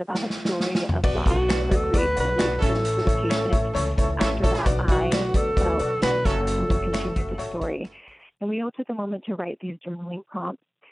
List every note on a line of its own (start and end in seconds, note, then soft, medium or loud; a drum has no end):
0.15 snare medium
0.30 snare soft
0.45 snare medium
0.60 snare medium
0.75 snare medium
0.89 floor tom medium
1.03 1.23 B1 medium
1.03 1.67 B2 medium
1.03 2.61 D3 medium
1.03 2.61 F#3 medium
1.03 1.15 B3 loud
1.03 2.61 B3 medium
1.03 1.15 F#4 medium
1.03 2.61 F#4 medium
1.03 1.16 D5 loud
1.03 kick medium
1.03 crash medium
1.26 1.65 B1 medium
1.26 1.38 B3 medium
1.26 1.38 F#4 medium
1.26 1.38 A4 medium
1.26 kick medium
1.26 closed hi-hat medium
1.30 1.77 F#4 medium
1.49 1.58 B3 medium
1.49 1.60 B3 medium
1.49 1.58 D4 medium
1.49 1.61 F#4 medium
1.49 1.59 F#4 medium
1.49 1.61 D5 medium
1.49 1.59 D5 medium
1.49 finger snap medium
1.49 snare loud
1.49 closed hi-hat medium
1.70 1.91 D2 medium
1.70 1.83 B3 medium
1.70 1.83 F#4 medium
1.70 1.83 D5 medium
1.70 kick medium
1.70 closed hi-hat medium
1.75 1.99 A4 medium
1.93 2.13 D2 medium
1.93 2.04 D3 medium
1.93 2.05 B3 medium
1.93 2.04 B3 medium
1.93 2.05 F#4 medium
1.93 2.03 F#4 medium
1.93 2.06 D5 medium
1.93 kick medium
1.93 closed hi-hat loud
1.98 2.19 B4 loud
2.16 2.36 B1 medium
2.16 2.26 D3 medium
2.16 2.28 B3 medium
2.16 2.26 B3 medium
2.16 2.26 F#4 medium
2.16 2.28 F#4 medium
2.16 2.29 D5 medium
2.16 closed hi-hat medium
2.20 2.65 B4 loud
2.38 2.59 B1 medium
2.38 2.45 D3 medium
2.38 2.45 B3 medium
2.38 2.48 B3 medium
2.38 2.50 B3 medium
2.38 2.49 D4 medium
2.38 2.46 F#4 medium
2.38 2.51 F#4 medium
2.38 2.49 F#4 medium
2.38 2.51 D5 medium
2.38 2.49 D5 medium
2.38 finger snap medium
2.38 snare loud
2.38 closed hi-hat medium
2.59 3.01 A1 loud
2.59 3.26 A2 medium
2.59 2.75 E3 medium
2.59 2.98 A3 medium
2.59 2.75 C#4 medium
2.59 2.69 C#4 medium
2.59 2.69 E4 medium
2.59 2.98 E4 medium
2.59 2.75 A4 loud
2.59 2.70 A4 medium
2.59 3.99 A4 medium
2.59 2.98 C#5 medium
2.59 2.70 C#5 medium
2.59 kick medium
2.59 closed hi-hat medium
2.63 4.65 E3 medium
2.63 4.65 A3 medium
2.63 4.65 C#4 medium
2.63 4.65 A4 medium
2.74 snare soft
2.85 closed hi-hat medium
2.98 snare soft
3.06 3.45 A1 medium
3.06 3.18 A3 medium
3.06 3.18 E4 medium
3.06 3.19 C#5 medium
3.06 kick loud
3.06 closed hi-hat medium
3.29 3.41 A3 medium
3.29 3.39 C#4 medium
3.29 3.39 E4 medium
3.29 3.42 E4 medium
3.29 3.40 A4 medium
3.29 3.42 C#5 medium
3.29 3.40 C#5 medium
3.29 finger snap medium
3.29 snare medium
3.29 closed hi-hat medium
3.51 3.72 A1 medium
3.51 3.64 A3 medium
3.51 3.64 E4 medium
3.51 3.64 C#5 medium
3.51 kick medium
3.51 closed hi-hat medium
3.74 3.95 C#2 loud
3.74 3.85 E3 medium
3.74 3.86 A3 loud
3.74 3.85 C#4 medium
3.74 3.86 E4 medium
3.74 3.85 A4 medium
3.74 3.87 C#5 loud
3.74 closed hi-hat loud
3.97 4.17 C#2 medium
3.97 4.07 E3 medium
3.97 4.09 A3 medium
3.97 4.07 C#4 medium
3.97 4.10 E4 medium
3.97 4.07 A4 medium
3.97 4.10 C#5 medium
3.97 kick medium
3.97 closed hi-hat medium
4.19 4.40 A1 medium
4.19 4.28 E3 medium
4.19 4.32 A3 medium
4.19 4.30 C#4 medium
4.19 4.28 C#4 medium
4.19 4.30 E4 medium
4.19 4.32 E4 medium
4.19 4.30 A4 medium
4.19 4.28 A4 loud
4.19 4.32 C#5 medium
4.19 4.30 C#5 medium
4.19 finger snap medium
4.19 snare loud
4.19 closed hi-hat medium
4.42 4.63 A#1 medium
4.42 4.72 F#3 medium
4.42 4.55 A3 medium
4.42 4.72 D4 medium
4.42 4.55 E4 medium
4.42 4.72 A4 loud
4.42 4.55 C#5 medium
4.42 kick medium
4.42 closed hi-hat medium
4.55 snare soft
4.55 closed hi-hat soft
4.65 4.85 B1 loud
4.65 5.30 B2 medium
4.65 6.25 D3 medium
4.65 8.27 F#3 medium
4.65 4.77 B3 loud
4.65 6.25 B3 medium
4.65 4.78 F#4 loud
4.65 6.25 F#4 medium
4.65 4.78 D5 loud
4.65 kick loud
4.65 closed hi-hat medium
4.88 5.27 B1 medium
4.88 5.00 B3 medium
4.88 5.00 F#4 medium
4.88 5.38 F#4 medium
4.88 5.01 D5 medium
4.88 kick medium
4.88 closed hi-hat medium
5.11 5.23 B3 medium
5.11 5.21 D4 medium
5.11 5.21 F#4 medium
5.11 5.23 F#4 medium
5.11 5.21 B4 medium
5.11 5.21 D5 loud
5.11 5.24 D5 medium
5.11 finger snap medium
5.11 snare medium
5.11 closed hi-hat medium
5.34 5.54 D2 medium
5.34 5.46 B3 medium
5.34 5.46 F#4 medium
5.34 6.02 A4 loud
5.34 5.46 D5 medium
5.34 kick medium
5.34 closed hi-hat medium
5.56 5.76 D2 loud
5.56 5.67 D3 medium
5.56 5.69 B3 medium
5.56 5.67 B3 medium
5.56 5.69 F#4 medium
5.56 5.67 F#4 medium
5.56 5.69 D5 medium
5.56 kick loud
5.56 closed hi-hat medium
5.79 5.99 B1 medium
5.79 5.90 D3 medium
5.79 5.91 B3 medium
5.79 5.92 F#4 medium
5.79 5.90 F#4 medium
5.79 5.92 D5 medium
5.79 closed hi-hat medium
6.02 6.22 B1 medium
6.02 6.10 D3 medium
6.02 6.14 B3 medium
6.02 6.10 B3 loud
6.02 6.12 D4 medium
6.02 6.14 F#4 medium
6.02 6.12 F#4 medium
6.02 6.10 F#4 loud
6.02 6.27 B4 loud
6.02 6.12 B4 medium
6.02 6.15 D5 medium
6.02 6.13 D5 medium
6.02 finger snap medium
6.02 snare medium
6.02 closed hi-hat medium
6.24 6.64 F#1 loud
6.24 6.41 F#3 medium
6.24 6.62 A3 medium
6.24 8.28 A3 medium
6.24 6.32 C#4 medium
6.24 6.40 C#4 medium
6.24 8.29 C#4 medium
6.24 6.33 F#4 medium
6.24 6.62 F#4 medium
6.24 7.85 A4 medium
6.24 6.33 A4 medium
6.24 6.40 A4 loud
6.24 8.29 A4 medium
6.24 6.33 C#5 medium
6.24 6.62 C#5 medium
6.24 kick medium
6.24 closed hi-hat medium
6.47 closed hi-hat medium
6.70 7.09 F#1 medium
6.70 6.82 A3 medium
6.70 6.83 F#4 medium
6.70 6.83 C#5 medium
6.70 kick medium
6.70 closed hi-hat medium
6.93 7.05 A3 medium
6.93 7.03 C#4 medium
6.93 7.05 F#4 medium
6.93 7.03 F#4 medium
6.93 7.04 A4 medium
6.93 7.05 C#5 loud
6.93 7.04 C#5 medium
6.93 finger snap medium
6.93 snare loud
6.93 closed hi-hat medium
7.16 7.36 F#1 medium
7.16 7.28 A3 medium
7.16 7.28 F#4 medium
7.16 7.28 E5 medium
7.16 kick medium
7.16 closed hi-hat medium
7.38 7.49 A1 medium
7.38 7.49 F#3 medium
7.38 7.50 A3 loud
7.38 7.49 C#4 medium
7.38 7.51 F#4 medium
7.38 7.49 A4 medium
7.38 7.51 C#5 loud
7.38 closed hi-hat medium
7.51 7.60 A1 medium
7.60 7.72 F#3 medium
7.60 7.73 A3 medium
7.60 7.72 C#4 medium
7.60 7.73 F#4 medium
7.60 7.71 A4 medium
7.60 7.74 C#5 medium
7.60 kick medium
7.60 closed hi-hat medium
7.74 7.83 F#1 medium
7.83 7.95 F#1 medium
7.83 7.91 F#3 medium
7.83 7.96 A3 medium
7.83 7.91 C#4 medium
7.83 7.94 C#4 medium
7.83 7.96 F#4 medium
7.83 7.94 F#4 medium
7.83 7.92 A4 medium
7.83 7.94 A4 medium
7.83 7.96 B4 medium
7.83 7.95 C#5 medium
7.83 finger snap medium
7.83 snare medium
7.83 closed hi-hat medium
8.06 8.17 E1 medium
8.06 8.21 F#3 medium
8.06 8.19 A3 medium
8.06 8.21 C#4 medium
8.06 8.19 F#4 medium
8.06 8.21 A4 medium
8.06 8.19 C#5 medium
8.06 kick medium
8.06 closed hi-hat medium
8.19 8.29 F#1 medium
8.19 snare soft
8.19 closed hi-hat soft